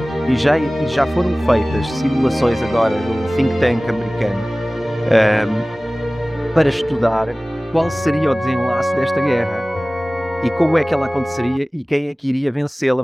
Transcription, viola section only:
X:1
M:4/4
L:1/8
Q:1/4=62
K:Bb
V:1 name="Viola section" clef=bass
[E,B,] G, [E,B,] G, [E,C] [G,E] [E,C] [F,A,] | [D,B,] [F,D] [D,B,] [F,D] [D,B,] [F,D] [D,B,] [F,D] | [K:F#] z8 |]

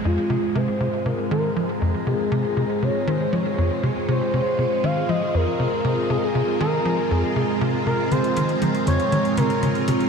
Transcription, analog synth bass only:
X:1
M:4/4
L:1/16
Q:1/4=119
K:Fm
V:1 name="Analog synth bass" clef=bass
F,, z C,2 C, z C,2 C,2 E,2 F, z F,, z | C,2 C, z C,2 C,2 E,2 F, z F,, z C,2 | C, z C,2 C,2 E,2 F, z F,, z C,2 C, z | C,2 C,2 E,2 F, z F,, z C,2 C, z C,2 |
C,2 E,2 F, z F,, z E,2 C, z C,2 C,2 |]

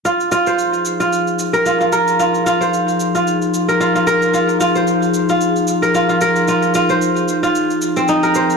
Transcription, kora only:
X:1
M:4/4
L:1/16
Q:"Swing 16ths" 1/4=112
K:Fm
V:1 name="Kora"
F z F c4 F z3 B F F B z | F z F c4 F z3 B F F B z | F z F c4 F z3 B F F B z | F z F c4 F z3 C E B c z |]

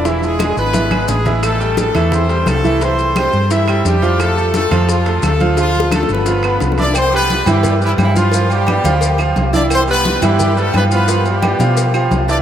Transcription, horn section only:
X:1
M:4/4
L:1/8
Q:1/4=174
K:C
V:1 name="Horn section"
[E,E] [^G,^G]2 [B,B]3 [G,G]2 | [A,A]2 [A,A]2 [Cc]2 [A,A]2 | [Cc]2 [Cc]2 [Ee]2 [G,G]2 | [A,A]2 [A,A]2 [F,F]2 [A,A]2 |
[F,F]2 [A,A] [B,B]4 [Dd] | [Cc] [B,B]2 [G,G] [G,G] [E,E] [E,E] [F,F]- | [F,F] [G,G]4 z2 [Dd] | [Cc] [B,B]2 [G,G] [G,G] [A,A] [B,B] [B,B]- |
[B,B] [G,G]4 z2 [Dd] |]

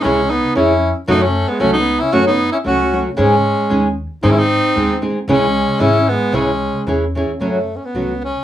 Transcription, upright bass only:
X:1
M:2/4
L:1/8
Q:1/4=114
K:C#m
V:1 name="Upright bass" clef=bass
C,,2 ^E,,2 | F,,2 C,,2 | F,,2 C,,2 | G,,2 D,,2 |
G,,2 D,,2 | C,,2 G,,,2 | C,,2 E,,2 | [K:F#m] F,,2 C,,2 |]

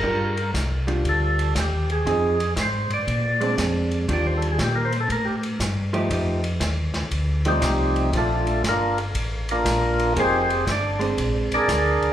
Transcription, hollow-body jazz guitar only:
X:1
M:4/4
L:1/8
Q:"Swing" 1/4=118
K:Gm
V:1 name="Hollow-body jazz guitar"
[G,DFB] z2 [G,DF]3 z2 | [F,CE_A] z4 [_A,CD]3 | [E,G,DF]3 z4 [F,A,EG] | [F,A,EG] z4 [F,A,EG]3 |
[F,A,D] z6 z | [F,B,E_A] z2 [_A,CD]3 z2 |]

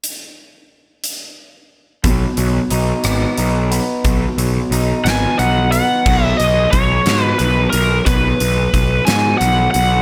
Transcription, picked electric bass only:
X:1
M:6/8
L:1/8
Q:3/8=60
K:B
V:1 name="Picked electric bass" clef=bass
z6 | B,,, B,,, B,,, G,,, B,,,2 | B,,, B,,, B,,, G,,, B,,,2 | B,,, B,,, B,,, G,, B,,, B,,, |
B,,, B,,, B,,, G,, B,,, B,,, |]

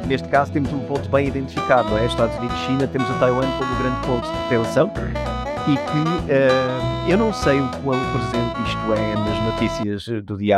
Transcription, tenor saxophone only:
X:1
M:4/4
L:1/8
Q:"Swing" 1/4=195
K:E
V:1 name="Tenor saxophone"
z8 | z2 =G E3 =D B, | B,2 z F3 E C- | C2 E E4 z |
z =D B, D B, D B, B, | z2 =G E3 =D B, | B,2 z F3 E C- | C2 E E4 z |]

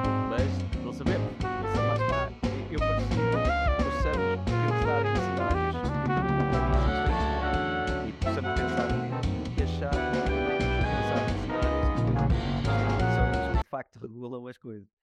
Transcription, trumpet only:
X:1
M:4/4
L:1/16
Q:"Swing" 1/4=176
K:F#phr
V:1 name="Trumpet"
=C4 z12 | F2 A2 d2 =c2 ^c2 z6 | ^d2 F2 ^A2 d2 ^e2 =d2 c2 =c2 | ^A2 C2 ^E2 ^G2 A2 G2 F2 E2 |
G2 B,2 D2 F2 G6- G z | z16 | z16 | z16 |
z16 | z16 |]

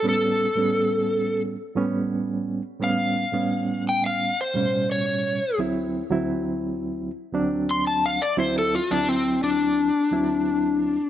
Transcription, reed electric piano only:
X:1
M:4/4
L:1/16
Q:1/4=86
K:Dmix
V:1 name="Reed electric piano" clef=bass
[A,,G,B,^C]2 z [A,,G,B,C]6 z [A,,G,B,C]4- [A,,G,B,C] z | [A,,G,B,^C]2 z [A,,G,B,C]6 z [A,,B,,G,C]4- [A,,B,,G,C] z | [D,,F,CE]2 z [D,,F,CE]6 z [D,,F,CD]4- [D,,F,CD] z | [D,,F,CE]2 z [D,,F,CE]6 z [D,,F,CE]4- [D,,F,CE] z |]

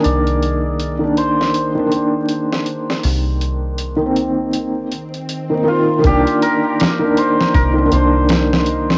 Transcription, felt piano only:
X:1
M:4/4
L:1/16
Q:"Swing 16ths" 1/4=80
K:Cm
V:1 name="Felt piano"
[E,B,D]4- [E,B,D] [E,B,D]4 [E,B,D] [E,B,D]6- | [E,B,D]4- [E,B,D] [E,B,C]4- [E,B,C] z3 [E,B,E] [E,B,F]2 | [E,B,D]4- [E,B,D] [E,B,D]4 [E,B,D] [E,B,D]6 |]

